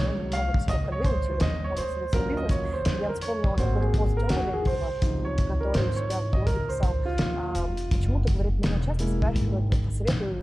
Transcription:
0.00 0.52 C2 medium
0.00 2.09 G#3 medium
0.00 2.09 A#3 soft
0.00 2.09 C#4 medium
0.00 0.35 C#5 loud
0.32 0.70 F5 loud
0.32 closed hi-hat medium
0.54 muted upright bass stroke soft
0.54 kick medium
0.68 1.37 C#2 medium
0.68 0.74 D#5 loud
0.68 kick medium
0.68 closed hi-hat medium
0.92 1.06 C#5 medium
1.05 1.42 C5 loud
1.05 kick loud
1.05 closed hi-hat medium
1.40 1.75 D#2 medium
1.40 1.64 D#5 loud
1.40 snare loud
1.40 closed hi-hat medium
1.64 1.78 C#5 medium
1.77 2.12 D2 medium
1.77 2.14 C5 medium
1.77 closed hi-hat medium
2.13 2.82 D#2 loud
2.13 2.64 F#3 medium
2.13 2.65 C#4 soft
2.13 2.65 F4 medium
2.13 2.37 A#4 medium
2.13 kick loud
2.13 closed hi-hat medium
2.37 2.50 D#5 medium
2.49 2.73 C#5 medium
2.49 kick medium
2.49 closed hi-hat medium
2.73 3.06 C5 medium
2.85 3.54 F2 medium
2.85 snare loud
2.85 closed hi-hat medium
3.09 3.14 A#4 medium
3.21 3.59 C#5 medium
3.21 closed hi-hat medium
3.44 kick medium
3.58 4.27 G#1 loud
3.58 4.09 A#3 medium
3.58 4.09 C4 medium
3.58 4.10 F#4 medium
3.58 3.81 C5 medium
3.58 kick loud
3.58 closed hi-hat medium
3.81 4.18 G#4 medium
3.94 kick loud
3.94 closed hi-hat medium
4.17 4.31 A#4 medium
4.29 4.65 D#2 medium
4.29 4.53 F#4 medium
4.29 snare loud
4.29 closed hi-hat medium
4.53 4.66 G#4 medium
4.65 5.00 C2 medium
4.65 5.21 C5 medium
4.65 kick medium
4.65 open hi-hat soft
5.02 5.71 C#2 medium
5.02 7.88 C3 soft
5.02 7.88 F3 medium
5.02 7.88 D#4 medium
5.02 kick loud
5.02 closed hi-hat medium
5.25 5.62 C#5 medium
5.38 kick medium
5.38 closed hi-hat medium
5.60 5.75 A#4 medium
5.74 6.44 G#2 medium
5.74 5.98 C5 medium
5.74 snare loud
5.74 closed hi-hat medium
5.96 6.34 C#5 medium
6.10 closed hi-hat medium
6.33 6.47 D#5 medium
6.33 kick medium
6.46 7.16 C#2 medium
6.46 6.70 A#4 medium
6.46 kick medium
6.46 closed hi-hat medium
6.69 7.06 C5 medium
6.83 kick medium
6.83 closed hi-hat medium
7.05 8.10 F4 medium
7.18 7.54 D#2 loud
7.18 snare loud
7.18 closed hi-hat medium
7.55 7.90 F1 medium
7.55 closed hi-hat medium
7.77 closed hi-hat soft
7.91 8.60 F#1 medium
7.91 kick loud
7.91 closed hi-hat medium
8.27 kick medium
8.27 closed hi-hat medium
8.63 9.33 E1 medium
8.63 snare loud
8.63 closed hi-hat medium
8.99 9.51 G#3 medium
8.99 9.51 A#3 medium
8.99 9.51 E4 medium
8.99 closed hi-hat medium
9.22 kick loud
9.36 10.05 G#1 medium
9.36 kick medium
9.36 closed hi-hat medium
9.72 kick loud
9.72 closed hi-hat medium
10.07 10.41 A#1 medium
10.07 snare loud
10.07 closed hi-hat medium

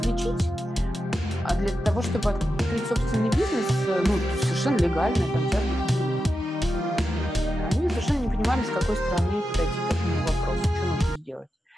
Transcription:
0.00 0.33 F1 medium
0.00 3.29 C3 medium
0.00 3.29 F3 medium
0.00 3.29 G#3 medium
0.00 0.37 F4 medium
0.00 0.77 F4 medium
0.00 closed hi-hat medium
0.22 closed hi-hat soft
0.40 0.55 F2 medium
0.40 3.29 G4 medium
0.40 kick loud
0.40 closed hi-hat medium
0.58 closed hi-hat soft
0.76 0.91 F1 medium
0.76 closed hi-hat loud
0.95 closed hi-hat soft
1.13 1.43 F2 medium
1.13 kick loud
1.13 snare loud
1.13 closed hi-hat medium
1.31 closed hi-hat soft
1.49 1.79 F1 medium
1.49 closed hi-hat medium
1.68 closed hi-hat soft
1.86 2.16 F2 medium
1.86 kick loud
1.86 closed hi-hat medium
1.86 high tom medium
2.04 snare soft
2.04 closed hi-hat soft
2.04 high tom medium
2.23 2.38 F1 medium
2.23 closed hi-hat medium
2.41 2.56 F1 medium
2.41 closed hi-hat soft
2.41 mid tom medium
2.59 2.74 F2 medium
2.59 2.97 A#4 loud
2.59 kick loud
2.59 snare loud
2.59 closed hi-hat medium
2.59 mid tom medium
2.78 closed hi-hat soft
2.96 3.11 F1 loud
2.96 3.32 C5 loud
2.96 closed hi-hat medium
2.96 mid tom loud
3.14 closed hi-hat soft
3.14 mid tom medium
3.32 3.47 C2 loud
3.32 9.14 D#3 medium
3.32 9.14 G3 medium
3.32 6.22 C4 medium
3.32 4.75 G4 loud
3.32 9.14 G4 medium
3.32 4.75 G4 loud
3.32 kick loud
3.32 closed hi-hat medium
3.32 crash loud
3.69 3.84 C3 medium
3.69 open hi-hat medium
4.06 4.36 C2 medium
4.06 snare loud
4.06 closed hi-hat loud
4.42 4.72 C3 medium
4.42 open hi-hat medium
4.79 5.09 C2 medium
4.79 6.21 G4 loud
4.79 6.27 G4 loud
4.79 kick loud
4.79 closed hi-hat loud
5.15 5.30 C3 loud
5.15 kick loud
5.15 open hi-hat medium
5.34 5.49 C3 medium
5.52 5.82 C2 loud
5.52 snare loud
5.52 closed hi-hat medium
5.89 6.18 C3 medium
5.89 open hi-hat medium
6.25 6.40 D#2 loud
6.25 9.15 A#3 medium
6.25 6.63 D#4 medium
6.25 6.59 D#4 loud
6.25 kick loud
6.25 closed hi-hat medium
6.62 6.77 D#1 medium
6.62 7.00 F4 medium
6.62 6.96 F4 medium
6.62 open hi-hat medium
6.98 7.28 D#2 medium
6.98 7.71 D#4 medium
6.98 7.68 D#4 medium
6.98 snare loud
6.98 closed hi-hat loud
7.35 7.65 D#1 medium
7.35 open hi-hat medium
7.71 8.01 D#2 medium
7.71 kick loud
7.71 closed hi-hat loud
7.90 snare soft
8.08 8.23 D#1 medium
8.08 kick loud
8.08 open hi-hat medium
8.26 8.41 D#1 medium
8.45 8.60 D#2 medium
8.45 8.83 A#4 loud
8.45 8.79 A#4 loud
8.45 snare loud
8.45 closed hi-hat medium
8.81 9.11 D#1 medium
8.81 9.19 C5 loud
8.81 9.16 C5 loud
8.81 kick medium
8.81 open hi-hat medium
9.18 9.33 F2 loud
9.18 11.16 C3 medium
9.18 11.16 F3 medium
9.18 11.16 G#3 medium
9.18 11.16 F4 medium
9.18 10.64 G#4 loud
9.18 10.61 G#4 loud
9.18 kick loud
9.18 closed hi-hat medium
9.54 9.69 F1 medium
9.54 open hi-hat medium
9.91 10.21 F2 medium
9.91 snare loud
9.91 closed hi-hat medium
10.27 10.57 F1 medium
10.27 open hi-hat medium
10.64 10.94 F2 medium
10.64 11.02 G#4 loud
10.64 10.98 G#4 loud
10.64 kick loud
10.64 closed hi-hat loud
11.01 11.16 F1 loud
11.01 11.16 A#4 loud
11.01 kick loud
11.01 open hi-hat medium

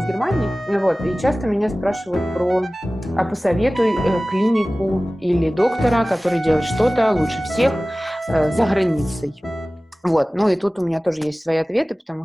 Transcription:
0.00 0.18 F#5 medium
0.20 0.31 E5 medium
0.30 0.50 B1 medium
0.30 0.51 B1 medium
0.30 0.50 B2 medium
0.30 0.50 D#3 medium
0.30 0.50 F#3 medium
0.30 0.50 B3 medium
0.30 0.50 F#4 medium
0.30 0.76 D#5 medium
0.77 1.20 D#5 medium
0.99 1.19 F#1 medium
0.99 1.19 F#2 medium
0.99 1.19 D#3 soft
0.99 1.19 F#3 soft
0.99 1.19 B3 soft
0.99 1.19 F#4 medium
1.22 1.42 B1 medium
1.22 1.42 B2 medium
1.22 1.42 D#3 soft
1.22 1.42 F#3 soft
1.22 1.42 B3 soft
1.22 1.42 F#4 medium
1.67 1.88 F#1 medium
1.67 1.87 F#2 medium
1.67 1.87 D#3 soft
1.67 1.88 F#3 soft
1.67 1.88 B3 soft
1.67 1.88 F#4 medium
1.91 2.02 F#5 medium
2.13 2.33 E2 loud
2.13 2.34 E2 medium
2.13 2.33 E3 medium
2.13 2.33 G3 medium
2.13 2.33 B3 medium
2.13 2.33 G4 medium
2.13 2.50 E5 medium
2.50 2.60 F#5 medium
2.62 2.67 G5 loud
2.73 2.83 A5 loud
2.82 3.02 B1 medium
2.82 3.02 B2 medium
2.82 3.02 E3 soft
2.82 3.02 G3 soft
2.82 3.02 B3 soft
2.82 3.02 G4 medium
3.05 3.25 E2 medium
3.05 3.25 E3 medium
3.05 3.25 G3 soft
3.05 3.25 B3 soft
3.05 3.25 G4 medium
3.51 3.70 B1 medium
3.51 3.71 B1 medium
3.51 3.70 B2 medium
3.51 3.70 E3 soft
3.51 3.70 G3 soft
3.51 3.70 B3 soft
3.51 3.70 G4 medium
3.75 4.50 B5 loud
3.96 4.16 F#1 medium
3.96 4.16 F#2 medium
3.96 4.16 E3 medium
3.96 4.16 F#3 medium
3.96 4.16 A#3 medium
3.96 4.16 C#4 medium
3.96 4.16 F#4 medium
4.55 4.64 C#6 loud
4.65 4.84 C#2 medium
4.65 4.84 C#3 medium
4.65 4.84 E3 soft
4.65 4.84 A#3 soft
4.65 4.84 C#4 soft
4.65 4.84 F#4 medium
4.88 5.07 F#1 medium
4.88 5.07 F#2 medium
4.88 5.07 E3 medium
4.88 5.07 F#3 medium
4.88 5.07 A#3 soft
4.88 5.07 C#4 soft
4.88 5.07 F#4 medium
5.32 5.52 C#2 medium
5.32 5.52 C#3 medium
5.32 5.52 E3 soft
5.32 5.52 A#3 soft
5.32 5.52 C#4 soft
5.32 5.52 F#4 medium
5.58 5.89 F#5 loud
5.78 5.97 B1 medium
5.78 5.97 B1 loud
5.78 5.97 B2 loud
5.78 5.97 D#3 medium
5.78 5.97 F#3 medium
5.78 5.98 B3 medium
5.78 5.98 F#4 medium
5.93 5.97 A5 loud
6.04 6.13 G5 loud
6.26 7.12 F#5 loud
6.46 6.65 F#1 medium
6.46 6.65 F#2 medium
6.46 6.65 D#3 medium
6.46 6.65 F#3 soft
6.46 6.65 B3 soft
6.46 6.65 F#4 medium
6.69 6.88 B1 medium
6.69 6.88 B2 medium
6.69 6.88 D#3 soft
6.69 6.88 F#3 soft
6.69 6.88 B3 soft
6.69 6.88 F#4 medium
7.15 7.34 F#1 medium
7.15 7.34 F#2 medium
7.15 7.34 D#3 medium
7.15 7.34 F#3 soft
7.15 7.34 B3 soft
7.15 7.34 F#4 medium
7.15 7.47 F#5 loud
7.37 7.60 D2 medium
7.43 7.48 C#2 medium
7.48 7.54 D2 medium
7.48 8.94 E5 medium
7.54 7.60 D#2 medium
7.59 7.79 E2 medium
7.59 7.79 E3 medium
7.59 7.79 G3 medium
7.59 7.79 B3 medium
7.59 7.79 G4 medium
8.27 8.47 B1 medium
8.27 8.48 B1 medium
8.27 8.47 B2 medium
8.27 8.47 E3 soft
8.27 8.47 G3 soft
8.27 8.47 B3 soft
8.27 8.47 G4 medium
8.50 8.70 E2 medium
8.50 8.71 E2 medium
8.50 8.70 E3 medium
8.50 8.70 G3 soft
8.50 8.71 B3 soft
8.50 8.71 G4 medium
8.96 9.16 B1 medium
8.96 9.17 B1 medium
8.96 9.17 B2 medium
8.96 9.16 D#3 soft
8.96 9.16 A3 soft
8.96 9.17 B3 soft
8.96 9.17 F#4 medium
9.43 9.62 E2 medium
9.43 9.63 E2 medium
9.43 9.63 B3 medium
9.43 9.62 E4 soft
9.43 9.62 G4 medium
9.43 9.65 E5 medium

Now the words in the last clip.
в Германии, вот, и часто меня спрашивают про а посоветуй э, клинику или доктора, который делает что-то лучше всех э, за границей. Вот, ну и тут у меня тоже есть свои ответы, потому